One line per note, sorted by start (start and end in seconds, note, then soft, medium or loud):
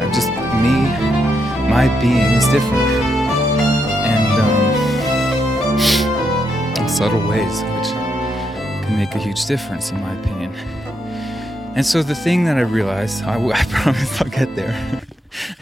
0.00 0.39 F1 medium
0.00 0.36 F2 medium
0.00 0.39 F2 medium
0.00 0.39 G3 medium
0.00 0.36 D4 medium
0.00 0.37 G4 medium
0.00 0.10 B4 loud
0.00 0.12 B4 loud
0.00 0.11 B5 loud
0.11 0.40 A4 medium
0.11 0.40 A5 loud
0.36 2.08 C4 medium
0.36 2.09 E4 medium
0.36 2.09 G4 medium
0.36 0.84 G5 loud
0.40 0.97 E1 loud
0.40 0.94 E2 medium
0.40 0.98 E2 loud
0.40 0.97 G3 medium
0.40 0.86 G4 medium
0.40 0.83 G4 loud
0.84 0.98 F4 medium
0.84 0.99 F5 loud
0.98 1.52 D2 medium
0.98 1.55 D2 medium
0.98 1.55 G3 medium
0.98 1.12 E4 loud
0.98 1.05 E4 loud
0.98 1.13 E5 loud
1.12 1.28 F4 medium
1.12 1.19 F4 medium
1.12 1.28 F5 loud
1.26 1.57 G4 loud
1.26 1.36 G4 medium
1.26 1.56 G5 loud
1.56 2.13 C2 loud
1.56 2.11 C2 medium
1.56 2.13 G3 medium
1.56 2.13 E4 loud
1.56 2.14 E5 loud
2.10 3.24 C4 medium
2.10 3.25 E4 medium
2.10 3.26 A4 medium
2.10 2.44 E5 loud
2.14 2.71 C2 loud
2.14 2.68 C2 medium
2.14 2.71 C2 loud
2.14 3.28 A3 medium
2.14 2.43 E5 loud
2.14 2.43 E6 loud
2.43 2.57 D5 loud
2.43 2.58 D5 loud
2.43 2.57 D6 loud
2.57 2.63 C5 medium
2.57 2.72 C5 loud
2.57 2.72 C6 loud
2.71 3.29 C2 medium
2.71 3.29 C3 medium
2.71 3.26 C3 medium
2.71 3.00 B4 loud
2.71 3.03 B4 loud
2.71 2.81 B5 loud
3.01 3.09 A4 medium
3.01 3.29 A4 loud
3.01 3.30 A5 loud
3.26 3.88 D2 medium
3.26 3.84 A3 medium
3.26 3.86 A3 medium
3.26 3.85 F4 medium
3.26 3.85 A4 medium
3.26 3.37 D5 loud
3.30 3.84 D2 medium
3.30 3.88 D2 medium
3.30 3.58 D5 loud
3.30 3.59 D6 loud
3.58 3.66 F5 loud
3.58 3.86 F5 loud
3.58 3.87 F6 loud
3.83 4.44 G2 loud
3.83 4.98 B3 medium
3.83 4.98 D4 medium
3.83 4.99 G4 medium
3.88 4.45 G1 loud
3.88 4.42 G2 medium
3.88 5.03 B3 medium
3.88 4.16 F5 loud
3.88 4.18 F5 loud
3.88 3.96 F6 loud
4.16 4.30 E5 loud
4.16 4.31 E5 loud
4.16 4.31 E6 loud
4.31 4.44 D5 loud
4.31 4.46 D5 loud
4.31 4.46 D6 loud
4.45 4.99 D2 medium
4.45 5.03 D2 medium
4.45 5.04 D2 medium
4.45 4.76 C5 loud
4.45 4.74 C5 loud
4.45 4.75 C6 loud
4.74 5.02 B4 loud
4.74 5.04 B4 loud
4.74 4.82 B5 loud
4.99 5.57 C4 medium
4.99 5.58 E4 medium
4.99 5.59 G4 medium
5.03 5.57 C2 medium
5.03 5.60 C2 medium
5.03 5.61 C4 medium
5.03 5.34 E5 loud
5.03 5.12 E5 loud
5.03 5.32 E6 loud
5.32 5.62 C5 loud
5.32 5.61 C5 medium
5.32 5.62 C6 loud
5.57 6.13 A3 medium
5.57 6.16 F4 medium
5.57 5.91 D5 medium
5.61 6.18 D2 medium
5.61 6.15 D2 medium
5.61 6.18 D2 loud
5.61 6.18 F4 medium
5.61 5.91 D5 loud
5.61 5.69 D6 loud
5.90 6.21 C5 loud
5.90 6.19 C5 loud
5.90 6.19 C6 loud
6.15 6.74 A3 medium
6.15 6.74 C4 medium
6.15 6.75 E4 medium
6.19 6.77 E1 medium
6.19 6.74 E2 medium
6.19 6.77 E2 medium
6.19 6.78 C4 medium
6.19 6.47 B4 medium
6.19 6.49 B4 loud
6.19 6.48 B5 loud
6.48 6.77 A4 medium
6.48 6.78 A4 medium
6.48 6.78 A5 loud
6.73 7.33 B3 medium
6.73 7.33 D4 medium
6.73 7.34 E4 medium
6.73 7.06 G#5 loud
6.77 7.36 E1 medium
6.77 7.33 E2 medium
6.77 7.36 E2 medium
6.77 7.37 D4 medium
6.77 6.86 G#4 medium
6.77 7.07 G#4 medium
7.07 7.15 B4 medium
7.07 7.37 B4 medium
7.07 7.37 B5 loud
7.32 7.96 A2 medium
7.32 9.09 A3 soft
7.32 9.10 C4 medium
7.32 9.10 E4 medium
7.32 8.53 A5 loud
7.37 7.96 A1 medium
7.37 7.92 A2 medium
7.37 8.91 C4 medium
7.37 8.85 A4 medium
7.37 8.53 A4 medium
7.96 8.55 B1 medium
7.96 8.54 B2 medium
7.96 8.52 B2 medium
8.55 9.14 G1 medium
8.55 9.13 G2 medium
8.55 9.11 G2 medium
8.55 8.84 A4 medium
8.55 8.83 E5 medium
8.85 8.93 B4 medium
8.85 9.16 G5 medium
9.11 12.60 A1 soft
9.11 12.60 A2 soft
9.11 10.84 A3 soft
9.11 10.85 C4 soft
9.11 10.85 E4 soft
9.11 10.86 E4 soft
9.11 9.44 C5 soft
9.11 9.44 A5 medium
9.15 12.60 A2 soft
9.15 10.86 C4 soft
9.43 9.73 A4 soft
9.43 9.75 F5 medium
9.74 10.02 A4 soft
9.74 10.02 E5 medium
10.03 10.11 E4 soft
10.03 10.31 C5 medium
10.32 10.60 F4 soft
10.32 10.40 D5 medium
10.61 10.90 G4 medium
10.61 10.91 E5 medium
10.86 12.58 B3 soft
10.86 14.33 B3 soft
10.86 12.58 D4 soft
10.86 12.59 F4 soft
10.90 12.60 D4 soft
10.90 11.89 A4 medium
10.90 11.91 F5 medium
12.05 12.33 B4 medium
12.05 12.36 G5 medium
12.34 12.64 C5 soft
12.34 12.66 A5 medium
12.59 14.31 B3 soft
12.59 14.32 E4 soft
12.64 14.38 G#1 medium
12.64 14.38 G#2 soft
12.64 14.34 G#2 soft
12.64 14.99 E4 soft
12.64 12.92 E5 medium
12.64 12.91 B5 medium
12.92 13.21 B4 medium
12.92 13.24 G#5 medium
13.21 13.50 G#4 medium
13.21 13.50 E5 medium
13.50 13.79 D4 soft
13.50 13.59 B4 medium
13.78 14.07 E4 soft
13.78 14.07 C5 medium
14.08 14.37 F4 medium
14.08 14.16 D5 medium
14.33 14.99 A3 soft
14.33 14.99 C4 soft
14.33 14.99 E4 soft
14.37 14.99 A1 medium
14.37 14.99 A2 medium
14.37 14.99 A2 soft
14.37 14.99 C4 medium
14.37 14.99 A4 medium
14.37 14.99 E5 medium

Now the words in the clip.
I'm just me my being is different. And um in subtle ways which can make a huge difference in my opinion and so the thing that i realized i, I promise i'll get there